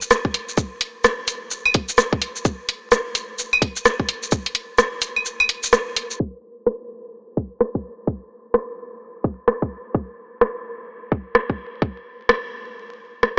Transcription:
0.02 shaker
0.11 cross-stick, shaker
0.25 kick
0.34 open hi-hat
0.49 shaker
0.57 kick, shaker
0.81 open hi-hat
1.04 cross-stick, shaker
1.28 open hi-hat, shaker
1.51 shaker
1.66 claves
1.74 kick, open hi-hat
1.89 shaker
1.98 cross-stick, shaker
2.13 kick
2.22 open hi-hat
2.36 shaker
2.45 kick, shaker
2.69 open hi-hat
2.92 cross-stick, shaker
3.15 open hi-hat, shaker
3.39 shaker
3.53 claves
3.62 kick, open hi-hat
3.76 shaker
3.85 cross-stick, shaker
4.00 kick
4.09 open hi-hat
4.23 shaker
4.32 kick, shaker
4.46 open hi-hat
4.55 open hi-hat
4.78 cross-stick, shaker
5.02 open hi-hat, shaker
5.16 claves
5.26 shaker
5.40 claves
5.49 open hi-hat
5.63 shaker
5.73 cross-stick, shaker
5.96 open hi-hat
6.11 shaker
6.20 kick
6.66 cross-stick
7.37 kick
7.60 cross-stick
7.75 kick
8.07 kick
8.54 cross-stick
9.24 kick
9.48 cross-stick
9.62 kick
9.95 kick
10.41 cross-stick
11.12 kick
11.35 cross-stick
11.50 kick
11.82 kick
12.29 cross-stick
13.23 cross-stick

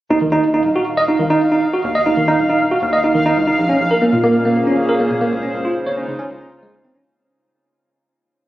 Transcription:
0.10 D#2 D#4 F5
0.21 D#3
0.32 D#2 D#4
0.54 D#4
0.65 D#1
0.76 F#4
0.97 D#5
1.08 D#4
1.19 C#2 D#3
1.30 D#4
1.52 D#4
1.73 F#4
1.84 D#2
1.95 D#5
2.06 D#2 D#4
2.17 D#3
2.28 D#4
2.39 D#1
2.50 D#4
2.71 F#4
2.82 D#2
2.93 D#5
3.04 D#4
3.15 D#3
3.26 D#4
3.37 C#2
3.47 D#4
3.58 A#1 A#2
3.69 C#4
3.80 A#1
3.88 A#3 A#4
4.02 A#3 C#4
4.13 A#2
4.24 A#3
4.36 G#4 C5
4.45 A#3
4.67 G#1 C#4
4.89 A#4
5.00 A#3
5.10 A#2
5.21 A#3
5.32 C#2 C#3
5.43 C#4
5.50 C#2 G#3
5.59 D#4
5.65 F4
5.73 F4
5.86 G#1 C#5
5.97 C#4
6.08 C#3
6.19 C#4
6.30 C#2
6.41 C#4
6.63 G#3
6.84 G#1 C4
6.95 C#4

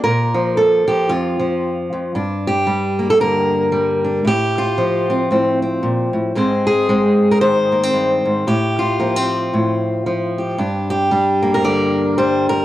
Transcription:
0.04 A#2 A#4
0.34 F3
0.57 A4
0.87 F3 G4
1.09 F2 F4
1.39 F3
1.93 F2
2.15 G2 D4
2.47 G4
2.67 G3
2.99 A#3
3.10 A4
3.20 D3 A#4
3.72 G3
4.04 D4
4.25 A2 G4
4.58 F4
4.78 F3
5.10 C4
5.31 A2 C4
5.62 C4
5.83 A#2
6.13 A2
6.35 G#2 G#3 C4 C5
6.67 G#4
6.89 G#3 C4
7.31 A#4
7.41 D#3 C5
7.72 A#3
7.83 C4
7.93 G2
8.25 G#2
8.47 A2 G4
8.79 F4
9.00 F3 A#3
9.16 C4
9.53 A2
10.06 F3
10.38 G4
10.58 G2 D4
10.90 G4
11.11 G3 D4
11.42 A#3
11.54 A#4
11.64 D3 D5
12.18 G3 C5
12.49 A#4

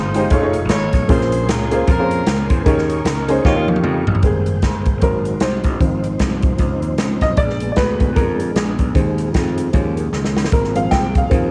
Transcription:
Already playing: G1 G#2 G#3 C4 D#4 F4 C5 F5 G5 D#6
0.14 G#3 D#4 F4 G4 C5, closed hi-hat
0.30 F1 A3 D#4 F4 G#4 C#5 D#5 F5 C#6, kick, closed hi-hat
0.42 A3 D#4 F4 G#4 C#5
0.53 closed hi-hat
0.69 G#1 G#4 A4 C#5, snare, closed hi-hat
0.93 B1, kick, snare, closed hi-hat
1.09 A#1 A#2 A#3 C#4 F4 G#4 A#4 C5 G#5 C6, kick, closed hi-hat
1.21 snare
1.32 closed hi-hat
1.48 C#2 C#4 F4 A#4, snare, closed hi-hat
1.71 A#3 C#4 F4 G#4 C5, closed hi-hat
1.87 F2 C#4 F4 A#4, kick, closed hi-hat
1.99 A#3 C#4 F4 G#4 C5
2.11 closed hi-hat
2.27 C#2, snare, closed hi-hat
2.50 E2 C5, kick, closed hi-hat
2.66 D#2 D#3 A#3 C#4 D#4 G#4 A#4 C#5 D#5 C#6, kick, closed hi-hat
2.78 snare
2.90 closed hi-hat
3.05 C#2, snare, closed hi-hat
3.28 A#3 C#4 D#4 G#4 C5, closed hi-hat
3.44 D#2 D#3 A#3 C#4 D#4 F4 G4 C#5 F5, kick, snare
3.56 A#3 D#4 F4 G4 C#5
3.68 A#3 C#4 G4, high tom
3.76 high tom
3.84 F2, mid tom
4.07 A1, floor tom
4.15 floor tom
4.23 G#1 G3 A#3 C4 G#4 C5 G5, kick, closed hi-hat
4.46 closed hi-hat
4.62 G1, kick, snare, closed hi-hat
4.85 kick, closed hi-hat
5.01 G#1 F#3 G#3 A#3 C4 D#4 F#4 A#4 C5, kick, closed hi-hat
5.25 closed hi-hat
5.40 C2 C5, snare, closed hi-hat
5.64 A1, kick, snare, closed hi-hat
5.80 G#1 D#3 F3 C4 C5, kick, closed hi-hat
6.04 closed hi-hat
6.19 C2, kick, snare, closed hi-hat
6.42 kick, closed hi-hat
6.58 C#2, kick, closed hi-hat
6.82 D#2, closed hi-hat
6.98 C#2, snare, closed hi-hat
7.21 B1 D#5, kick, snare, closed hi-hat
7.37 A#1 G#3 B3 D4 G#4 D5, kick, closed hi-hat
7.50 snare
7.60 closed hi-hat
7.72 D5
7.76 D2 B4, kick, snare, closed hi-hat
7.99 D3 G#3 B3, kick, closed hi-hat
8.16 F2 A#4, kick, closed hi-hat
8.40 closed hi-hat
8.55 A#1 G#4, snare, closed hi-hat
8.79 B1, kick, closed hi-hat
8.94 D#2 D#3 G#3 C4 G#4, kick, closed hi-hat
9.18 closed hi-hat
9.34 F2, kick, snare, closed hi-hat
9.58 closed hi-hat
9.73 D#2 D#3 F3 G#3 A#3 C#4, kick, closed hi-hat
9.97 closed hi-hat
10.13 C#2, snare
10.25 snare
10.37 snare
10.45 snare
10.52 G#1 F3 A#3 C4 F4 G#4 A#4, kick, closed hi-hat
10.64 snare
10.75 F3 A#3 C4 F5, closed hi-hat
10.91 C2 G5, kick, snare, closed hi-hat
11.15 F5, kick, closed hi-hat
11.30 D#2 F3 A#3 C4, kick, closed hi-hat

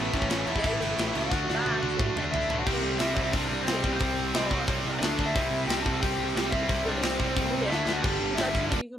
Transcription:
Already playing: A2 E3 A3
0.00 B3 B4
0.13 A1 A2 E3 A3 C#4, kick, crash
0.18 C#5
0.22 kick
0.30 A1 A2 E3 A3, snare, crash
0.46 E2 A2 E3 A3 E4, crash
0.51 E5
0.56 kick
0.63 A1 A2 E3 A3, kick, crash
0.81 G1 A2 E3 A3, crash
0.97 A1 A2 E3 A3, snare, crash
1.14 C#2 A2 E3 A3 F#4 F#5, crash
1.31 D2 D3 A3 D4, kick, snare
1.48 D2 D3 A3 D4, snare
1.66 D2 D3 A3 D4, high tom
1.82 D2 D3 A3 D4, high tom
1.99 A2 D3 A3 D4, kick, mid tom
2.16 D2 D3 A3 D4, mid tom
2.32 D2 D3 A3 D4 E4 E5, floor tom
2.50 B1 D3 A3 D4, floor tom
2.59 F#4 F#5
2.66 C2 C3 G3 C4 G4 G5, kick, crash
2.82 C2
2.99 C2 C3 G3 C4 E4 E5, snare, open hi-hat
3.17 C2 C3 G3 C4, kick
3.22 E4 E5
3.31 C2 C3 G3 C4 D4 D5, kick, open hi-hat
3.51 C2
3.63 C4 C5
3.67 C2 C3 G3 C4, snare, open hi-hat
3.83 C2 C3 G3 C4, kick
3.92 B4 C5
3.99 C2 C3 G3 C4, kick, open hi-hat
4.19 C2
4.34 C2 C3 G3 C4, snare, open hi-hat
4.50 C2 C3 G3 C4, kick
4.67 C2 C3 G3 C4, kick, open hi-hat
4.85 C2
4.99 D2 D3 A3 D4 D5, snare, open hi-hat
5.19 D2 D3 A3 D4, kick
5.26 E4 E5
5.35 C2 C3 G3 C4, kick, open hi-hat
5.51 C2
5.68 C2 C3 G3 C4 G4 G5, snare, open hi-hat
5.83 C2 C3 G3 C4 A4 A5, kick
6.00 C2 C3 G3 C4 G4 G5, kick, open hi-hat
6.18 C2
6.35 C2 C3 G3 C4, snare, open hi-hat
6.51 C2 C3 G3 C4 E4 E5, kick
6.68 C2 C3 G3 C4, kick, open hi-hat
6.84 C2 D4 D5
7.02 C2 C3 G3 C4 C5, snare, open hi-hat
7.19 C2 C3 G3 C4, kick
7.36 C2 C3 G3 C4, kick, open hi-hat
7.53 C2
7.67 D2 D3 A3 D4 E4 E5
7.72 snare
7.86 D2 D3 A3 D4, snare
7.93 F#4 F#5
8.02 G1 G2 D3 G3 G4 G5, kick, crash
8.20 G1
8.35 G1 G2 D3 G3 E4 E5, snare, open hi-hat
8.54 G1 G2 D3 G3, kick
8.60 E4 E5
8.70 G1 G2 D3 G3 D4 D5, kick, open hi-hat

